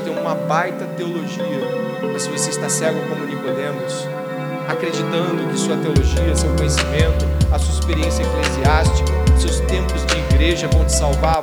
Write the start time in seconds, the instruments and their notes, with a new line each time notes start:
Already playing: ambient pad D3 F#3 A3 C4 F#4, kalimba C5
0.17 kalimba D5
1.40 kalimba C5
1.61 kalimba B4
2.03 kalimba A4
2.65 ambient pad E3 G3 E4
2.86 kalimba B4
3.48 kalimba C5
4.72 kalimba B4
4.93 kalimba A4
5.34 kalimba G4
5.96 808-style bass D2, ambient pad F#3 A3 F#4, harp F#4, kick, closed hi-hat
6.16 kalimba C5, harp D5, closed hi-hat
6.37 harp C6, closed hi-hat
6.58 harp F#4, closed hi-hat
6.79 kalimba D5, clap, closed hi-hat
6.99 808-style bass D2, harp C6, kick, closed hi-hat
7.20 closed hi-hat
7.41 808-style bass D2, kick, closed hi-hat
7.61 harp D6, closed hi-hat
7.82 closed hi-hat
7.93 cross-stick
8.02 kalimba C5, harp D5, closed hi-hat
8.23 kalimba B4, harp A5, open hi-hat
8.44 harp F#4, clap, closed hi-hat
8.65 808-style bass D2, kalimba A4, harp D5, kick, closed hi-hat
8.85 808-style bass D2, harp C6, kick, closed hi-hat
9.07 harp F#4, closed hi-hat
9.27 808-style bass C2, ambient pad D3 E3 G3 C4 E4, harp C4, kick, closed hi-hat
9.47 kalimba B4, harp D5, closed hi-hat
9.69 harp E5, closed hi-hat
9.89 harp C5, closed hi-hat
10.10 kalimba C5, clap, closed hi-hat
10.30 808-style bass C2, harp E5, kick, closed hi-hat
10.51 closed hi-hat
10.72 808-style bass C2, kick, closed hi-hat
10.93 harp E5, closed hi-hat
11.13 closed hi-hat
11.24 cross-stick